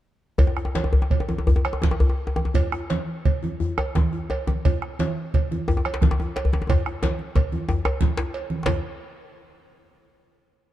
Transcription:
0.38 bombo low medium
0.38 cowbell medium
0.38 djembe bass loud
0.38 djembe bass medium
0.38 low conga medium
0.47 djembe tone medium
0.57 bombo rim medium
0.57 djembe tone medium
0.65 djembe tone medium
0.75 cowbell soft
0.75 djembe slap medium
0.75 djembe tone medium
0.75 high conga medium
0.84 djembe tone medium
0.93 djembe slap soft
0.93 djembe bass medium
1.02 djembe tone medium
1.10 bombo low medium
1.10 cowbell soft
1.10 low conga medium
1.20 djembe tone medium
1.29 djembe tone soft
1.29 djembe tone medium
1.29 high conga medium
1.38 djembe tone medium
1.47 djembe bass loud
1.47 djembe bass medium
1.56 djembe tone medium
1.65 bombo rim medium
1.65 cowbell soft
1.65 high conga soft
1.73 djembe tone medium
1.82 bombo rim soft
1.82 bombo low medium
1.82 djembe slap medium
1.82 djembe tone medium
1.82 high conga medium
1.82 low conga medium
1.91 djembe tone medium
2.00 djembe tone soft
2.00 djembe bass medium
2.09 djembe tone medium
2.27 djembe tone medium
2.36 djembe tone medium
2.36 high conga soft
2.45 djembe tone medium
2.54 bombo low medium
2.54 cowbell medium
2.54 djembe bass medium
2.54 low conga medium
2.72 bombo rim medium
2.72 djembe tone medium
2.90 cowbell soft
2.90 djembe slap medium
2.90 high conga medium
3.08 djembe slap soft
3.25 bombo low medium
3.25 cowbell soft
3.25 low conga medium
3.43 djembe tone medium
3.43 high conga medium
3.60 djembe bass medium
3.78 bombo rim medium
3.78 cowbell soft
3.78 djembe tone medium
3.78 high conga soft
3.95 bombo rim soft
3.95 bombo low medium
3.95 djembe slap medium
3.95 djembe tone medium
3.95 high conga medium
4.13 djembe tone soft
4.30 cowbell soft
4.30 djembe tone medium
4.47 djembe tone medium
4.47 high conga medium
4.65 bombo low medium
4.65 cowbell medium
4.65 low conga medium
4.65 djembe bass medium
4.82 bombo rim medium
4.99 cowbell soft
4.99 djembe slap medium
4.99 high conga medium
5.17 djembe slap soft
5.34 bombo low medium
5.34 cowbell soft
5.34 low conga medium
5.51 djembe tone soft
5.51 high conga medium
5.68 djembe tone medium
5.68 djembe bass medium
5.77 djembe tone medium
5.85 bombo rim medium
5.85 cowbell soft
5.85 djembe slap soft
5.85 high conga soft
5.94 djembe slap medium
6.01 bombo rim soft
6.01 bombo low medium
6.01 djembe slap medium
6.01 high conga medium
6.01 low conga medium
6.01 djembe bass medium
6.11 djembe tone loud
6.20 djembe tone medium
6.36 cowbell soft
6.36 djembe slap medium
6.45 djembe bass medium
6.53 high conga soft
6.53 djembe tone medium
6.62 djembe tone medium
6.69 bombo low medium
6.69 cowbell medium
6.69 djembe slap soft
6.69 high conga soft
6.69 djembe tone medium
6.69 low conga medium
6.69 djembe bass medium
6.86 bombo rim medium
6.86 djembe tone soft
7.03 cowbell soft
7.03 djembe slap medium
7.03 djembe tone medium
7.03 high conga medium
7.19 high conga soft
7.35 bombo low medium
7.35 cowbell soft
7.35 high conga soft
7.35 djembe tone medium
7.35 low conga medium
7.52 high conga medium
7.52 djembe tone medium
7.69 bombo rim soft
7.69 djembe slap soft
7.69 djembe tone medium
7.69 djembe bass medium
7.85 bombo rim medium
7.85 cowbell soft
7.85 djembe tone loud
8.01 bombo low medium
8.01 djembe slap medium
8.01 high conga medium
8.01 low conga medium
8.17 bombo rim soft
8.17 djembe slap loud
8.17 djembe tone soft
8.34 cowbell soft
8.34 djembe slap soft
8.50 djembe slap soft
8.50 high conga medium
8.66 bombo low medium
8.66 cowbell medium
8.66 djembe slap loud
8.66 low conga medium
8.66 djembe bass medium

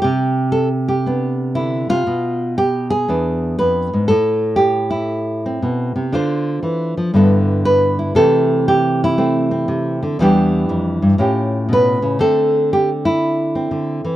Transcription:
0.02 1.88 C3 medium
0.02 0.52 G4 medium
0.52 0.68 A4 medium
0.88 1.55 G4 medium
1.06 3.09 B3 soft
1.06 2.06 D4 soft
1.55 1.90 D3 soft
1.55 1.89 E4 medium
1.89 2.06 C3 medium
1.89 2.57 F4 loud
2.07 3.06 B2 medium
2.58 2.90 G4 medium
2.90 3.58 G#4 medium
3.08 3.59 E2 medium
3.08 4.08 B3 soft
3.08 4.08 D4 soft
3.59 3.93 F2 soft
3.59 4.08 B4 medium
3.93 4.10 G#2 medium
4.08 5.61 A2 medium
4.08 4.90 A4 medium
4.56 5.43 G4 medium
4.90 6.10 E4 medium
5.46 6.11 C4 soft
5.62 5.95 B2 medium
5.96 6.12 C3 medium
6.13 6.62 D3 medium
6.13 7.12 D4 medium
6.13 7.12 F4 medium
6.13 7.13 C5 medium
6.63 6.96 E3 medium
6.97 7.14 F3 medium
7.14 8.13 G2 medium
7.14 8.15 D3 soft
7.14 8.13 B3 soft
7.14 7.98 E4 soft
7.14 7.65 A4 soft
7.65 8.15 B4 loud
7.99 8.17 E4 soft
8.15 9.67 C3 medium
8.15 10.02 E3 medium
8.15 9.17 A3 soft
8.15 9.17 C4 soft
8.15 8.66 A4 loud
8.68 9.00 G4 medium
9.04 10.19 E4 medium
9.18 10.16 A3 soft
9.18 9.50 C4 medium
9.51 10.16 C4 soft
9.68 10.01 C3 medium
10.03 10.18 D3 medium
10.19 10.69 E2 medium
10.19 11.23 E3 medium
10.19 11.19 G3 medium
10.19 11.18 D4 medium
10.19 11.19 G4 medium
10.69 11.02 F2 medium
11.02 11.18 G2 medium
11.18 12.17 A2 medium
11.18 12.18 C#4 soft
11.18 12.20 F4 soft
11.18 11.70 G4 soft
11.69 12.02 B2 medium
11.73 12.20 B4 loud
12.02 12.19 C#3 medium
12.19 13.70 D3 medium
12.19 14.16 A3 soft
12.19 13.54 C4 medium
12.19 12.70 A4 medium
12.73 12.89 G4 medium
13.05 14.16 E4 medium
13.55 14.16 C4 soft
13.71 14.04 D3 soft
14.05 14.16 E3 medium

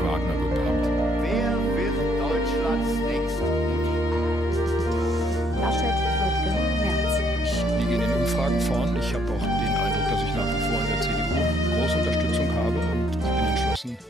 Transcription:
0.00 1.27 A#1 medium
0.00 1.34 A#1 medium
0.00 0.55 F2 soft
0.00 3.37 D4 medium
0.00 0.37 D#4 medium
0.00 0.34 A#4 medium
0.00 1.28 A#4 soft
0.34 1.31 D4 medium
0.34 0.86 A#4 soft
0.51 0.66 C5 medium
0.66 1.18 A#3 soft
0.66 0.81 D#5 medium
0.83 0.98 D5 medium
0.98 1.29 D#5 medium
0.98 1.31 F5 medium
1.29 3.43 G1 medium
1.29 3.37 G2 medium
1.29 1.67 A#3 medium
1.29 5.30 A#4 medium
1.29 2.27 D5 medium
1.64 2.00 C4 medium
1.64 2.18 A#4 soft
1.97 2.53 D3 soft
1.97 2.34 D4 medium
2.30 2.69 C4 medium
2.30 3.37 A#4 medium
2.67 3.06 A#3 medium
2.67 3.27 A#3 soft
3.04 3.41 D4 medium
3.04 3.41 D5 soft
3.41 5.51 D#2 soft
3.41 5.54 D#2 medium
3.41 4.40 D#4 medium
3.41 5.31 F4 medium
3.41 4.46 D#5 medium
3.78 4.35 A#4 soft
4.14 4.71 A#2 soft
4.48 4.87 G4 medium
4.48 5.06 A#4 soft
4.86 5.42 A#3 soft
4.86 5.22 F4 soft
5.21 5.55 D#4 soft
5.21 5.55 F5 soft
5.55 7.54 C2 medium
5.55 6.53 C2 soft
5.55 7.55 D#3 soft
5.55 5.74 C4 medium
5.55 6.51 G5 medium
5.72 5.91 D#4 soft
5.89 6.07 G4 soft
6.05 6.23 A#4 soft
6.22 6.40 G4 soft
6.38 6.56 D#4 soft
6.55 7.49 A#3 soft
6.55 6.72 C4 soft
6.55 7.49 D#4 soft
6.55 7.52 D#5 medium
6.55 7.49 D#5 soft
6.71 6.89 D#4 soft
6.87 7.05 G4 soft
7.04 7.21 A#4 soft
7.19 7.37 G4 soft
7.36 7.50 D#4 soft
7.50 9.44 A#1 medium
7.50 8.45 A#1 medium
7.50 9.44 F3 soft
7.50 7.68 A#3 soft
7.50 9.11 D5 medium
7.67 7.84 D4 soft
7.83 8.00 F4 soft
7.99 8.17 A#4 soft
8.15 8.32 F4 soft
8.31 8.49 D4 soft
8.47 8.65 A#3 soft
8.47 9.39 A#3 soft
8.47 9.39 F4 soft
8.47 9.39 D5 soft
8.64 8.81 D4 soft
8.79 8.97 F4 soft
8.95 9.13 A#4 soft
9.11 9.29 F4 soft
9.27 9.43 D4 soft
9.41 11.33 G1 medium
9.41 10.33 G2 soft
9.41 11.33 D3 medium
9.41 9.60 A#3 soft
9.41 10.32 G5 medium
9.58 9.76 D4 soft
9.74 9.92 G4 soft
9.91 10.08 A#4 soft
10.06 10.22 G4 soft
10.21 10.38 D4 soft
10.36 11.27 A#3 soft
10.36 10.54 A#3 soft
10.36 11.27 G4 soft
10.36 11.28 D5 soft
10.36 11.29 F5 medium
10.53 10.70 D4 soft
10.69 10.86 G4 soft
10.84 11.02 A#4 soft
11.01 11.17 G4 soft
11.15 11.30 D4 soft
11.30 12.25 D#2 medium
11.30 13.24 D#2 medium
11.30 13.23 F3 medium
11.30 11.49 A#3 medium
11.30 12.92 D#5 medium
11.47 11.65 D#4 soft
11.63 11.81 F4 medium
11.80 11.97 A#4 medium
11.96 12.14 F4 soft
12.12 12.30 D#4 soft
12.28 13.19 A#3 soft
12.28 12.47 A#3 medium
12.28 13.19 F4 soft
12.28 13.20 D#5 soft
12.45 12.63 D#4 soft
12.61 12.78 F4 soft
12.76 12.94 A#4 soft
12.93 13.09 F4 soft
13.08 13.23 D#4 soft
13.22 13.76 C2 medium
13.22 13.76 D#3 medium
13.22 13.42 C4 medium
13.22 13.76 G5 medium
13.40 13.57 D#4 medium
13.56 13.73 G4 medium
13.71 13.76 A#4 medium

